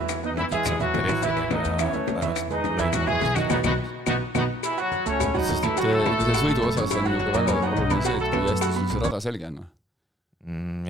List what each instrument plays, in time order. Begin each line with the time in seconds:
Already playing: upright bass E2, grand piano E3 E4 E5
0.09 high bongo, high conga, high timbale, claves, maracas
0.23 grand piano B3 B4, horn section D#4 D#5, high bongo, high conga, maracas
0.37 horn section E3 E4, high bongo, high conga, high timbale, low timbale, maracas
0.51 upright bass E2, grand piano E3 E4 E5, horn section G#3 G#4, high conga, maracas
0.66 high bongo, high conga, low conga, high timbale, claves, maracas
0.80 grand piano E3 E4 E5, horn section F#3 F#4, high bongo, high conga, low conga, maracas
0.94 upright bass A1, high bongo, low bongo, high conga, high timbale, low timbale, maracas
1.08 grand piano E3 E4 E5, high bongo, high conga, high timbale, claves, maracas
1.22 grand piano E3 E4 E5, horn section E3 E4, high bongo, high conga, maracas
1.37 high bongo, high conga, high timbale, maracas
1.51 grand piano A3 A4 B4, horn section D#4 D#5, high bongo, high conga, high timbale, low timbale, claves, maracas
1.65 upright bass E2, maracas
1.79 grand piano E3 E4 E5, horn section C#4 C#5, high bongo, high conga, high timbale, claves, maracas
1.93 upright bass D#2, grand piano A3 A4 B4, high bongo, high conga, maracas
2.07 upright bass E2, high bongo, low bongo, high conga, high timbale, low timbale, maracas
2.22 grand piano E3 E4 E5, high bongo, high conga, high timbale, maracas
2.36 high bongo, high conga, high timbale, claves, maracas
2.50 grand piano G#3 G#4 B4, horn section D#4 D#5, high bongo, high conga, maracas
2.64 high bongo, high conga, high timbale, low timbale, maracas
2.79 upright bass E2, grand piano E3 E4 E5, horn section E3 E4, high conga, maracas
2.93 horn section F#3 F#4, high bongo, high conga, low conga, high timbale, claves, maracas
3.07 grand piano E3 E4 E5, horn section G#3 G#4, high bongo, high conga, low conga, maracas
3.21 upright bass B1, high bongo, low bongo, high conga, high timbale, low timbale, maracas
3.35 grand piano D#3 D#4 D#5, horn section F#3 F#4, high bongo, high conga, high timbale, claves, maracas
3.50 upright bass B1, grand piano B3 D#4 F#4, horn section B3 D#4 F#4, low bongo, high conga, high timbale, claves, maracas
3.64 upright bass B1, grand piano B3 D#4 F#4, horn section B3 D#4 F#4, low bongo, high conga, high timbale, claves, maracas
4.06 upright bass B1, grand piano B3 D#4 F#4, horn section B3 D#4 F#4, low bongo, high conga, high timbale, claves, maracas
4.34 upright bass B1, grand piano B3 D#4 F#4, horn section B3 D#4 F#4, low bongo, high conga, high timbale, claves, maracas
4.63 horn section E3 E4, cowbell, high conga, low agogo, claves, maracas
4.78 horn section F#3 F#4, grand piano F#4 F#5 F#6, high conga, low agogo, maracas
4.92 cowbell, high conga, low timbale, low agogo, maracas
5.06 upright bass C#2, grand piano A3 A4 A5, horn section C#4 C#5, cowbell, high conga, maracas
5.20 cowbell, high conga, low conga, low agogo, claves, maracas
5.34 grand piano F#3 F#4 F#5, horn section D#4 D#5, high conga, low conga, low agogo, maracas
5.49 upright bass D2, cowbell, high conga, low timbale, maracas
5.63 horn section E3 E4, grand piano A3 A4 A5, cowbell, high conga, low agogo, claves, maracas
5.77 grand piano F#3 F#4 F#5, horn section F#3 F#4, cowbell, high conga, low agogo, maracas
5.92 horn section A3 A4, high conga, maracas
6.06 grand piano A3 A4 A5, cowbell, high conga, low timbale, low agogo, claves, maracas
6.20 upright bass A1, high conga, maracas
6.34 grand piano F#4 F#5 F#6, cowbell, high conga, low agogo, claves, maracas
6.48 grand piano A3 A4 A5, high conga, low agogo, maracas
6.62 upright bass F#1, cowbell, high conga, low timbale, low agogo, maracas
6.77 grand piano C#4 C#5 C#6, cowbell, high conga, maracas
6.91 horn section E3 E4, cowbell, high conga, low agogo, claves, maracas
7.05 horn section F#3 F#4, grand piano F#4 F#5 F#6, high conga, low agogo, maracas
7.19 cowbell, high conga, low timbale, low agogo, maracas
7.34 upright bass F#2, grand piano A#3 A#4 A#5, horn section D#4 D#5, cowbell, high conga, maracas
7.48 horn section C#4 C#5, cowbell, high conga, low conga, low agogo, claves, maracas
7.62 grand piano F#3 F#4 F#5, horn section D#4 D#5, low agogo, maracas
7.76 upright bass B1, cowbell, high conga, low timbale, maracas
7.90 horn section E3 E4, grand piano B3 B4 B5, cowbell, high conga, low agogo, claves, maracas
8.04 grand piano F#3 F#4 F#5, horn section F#3 F#4, cowbell, high conga, low agogo, maracas
8.19 horn section A3 A4, high conga, maracas
8.33 grand piano B3 B4 B5, cowbell, high conga, low timbale, low agogo, claves, maracas
8.47 upright bass F#2, high conga, maracas
8.61 grand piano F#4 F#5 F#6, cowbell, high conga, low agogo, claves, maracas
8.75 grand piano B3 B4 B5, high conga, low agogo, maracas
8.90 upright bass B1, cowbell, high conga, low timbale, low agogo, maracas
9.04 grand piano C#4 C#5 C#6, cowbell, high conga, maracas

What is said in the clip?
oma kitsamate rehvidega ja pärast nagu lõivu maksta selle pärast. sest et äh, ega selle sõidu osas on ju ka väga oluline see, et kui hästi sul see rada selge on mm,.